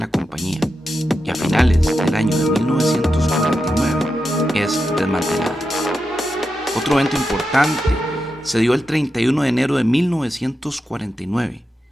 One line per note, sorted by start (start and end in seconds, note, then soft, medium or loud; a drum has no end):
0.14 0.26 D#1 medium
0.14 7.84 D#3 medium
0.14 5.95 A#3 medium
0.14 7.84 D#4 medium
0.14 3.97 A#4 medium
0.14 kick loud
0.14 closed hi-hat medium
0.14 riser medium
0.38 open hi-hat medium
0.53 closed hi-hat medium
0.62 kick loud
0.62 closed hi-hat medium
0.79 5.95 A#4 medium
0.86 open hi-hat loud
1.01 closed hi-hat soft
1.11 kick loud
1.11 closed hi-hat medium
1.24 1.58 D#1 medium
1.24 5.95 D#5 medium
1.35 open hi-hat loud
1.50 closed hi-hat medium
1.59 1.82 D#1 loud
1.59 kick loud
1.59 closed hi-hat medium
1.67 5.95 D#6 medium
1.74 closed hi-hat medium
1.83 2.06 F#1 loud
1.83 open hi-hat loud
1.98 closed hi-hat medium
2.07 kick loud
2.07 closed hi-hat medium
2.32 open hi-hat loud
2.46 closed hi-hat soft
2.56 kick loud
2.56 closed hi-hat medium
2.80 open hi-hat loud
2.95 kick medium
2.95 closed hi-hat soft
3.04 3.27 D#1 loud
3.04 kick loud
3.04 closed hi-hat medium
3.28 3.51 D#2 medium
3.28 open hi-hat loud
3.43 closed hi-hat medium
3.53 3.65 D#1 loud
3.53 kick loud
3.53 closed hi-hat medium
3.67 4.00 D#1 loud
3.67 closed hi-hat medium
3.77 open hi-hat loud
3.91 closed hi-hat medium
4.01 4.13 D#1 loud
4.01 7.84 G#4 medium
4.01 kick loud
4.01 closed hi-hat medium
4.25 open hi-hat loud
4.40 closed hi-hat soft
4.49 kick loud
4.49 closed hi-hat medium
4.74 open hi-hat loud
4.88 closed hi-hat medium
4.98 kick loud
4.98 closed hi-hat medium
5.12 5.45 D#1 medium
5.22 open hi-hat loud
5.37 closed hi-hat soft
5.46 5.69 D#1 loud
5.46 kick loud
5.46 closed hi-hat medium
5.61 closed hi-hat medium
5.70 5.93 F#1 loud
5.70 open hi-hat loud
5.85 closed hi-hat medium
5.95 kick loud
5.95 closed hi-hat medium
6.19 kick loud
6.19 open hi-hat loud
6.33 closed hi-hat soft
6.43 kick loud
6.43 closed hi-hat medium
6.67 kick loud
6.67 open hi-hat loud
6.82 closed hi-hat soft
6.91 kick loud
6.91 closed hi-hat medium
7.06 kick medium
7.15 kick loud
7.15 open hi-hat loud
7.30 kick medium
7.30 closed hi-hat medium
7.40 kick loud
7.40 closed hi-hat medium
7.54 kick medium
7.54 closed hi-hat medium
7.64 kick loud
7.64 open hi-hat loud
7.79 kick medium
7.79 closed hi-hat medium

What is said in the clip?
la compañía y a finales del año de 1949 es desmantelada. Otro evento importante se dio el 31 de enero de 1949,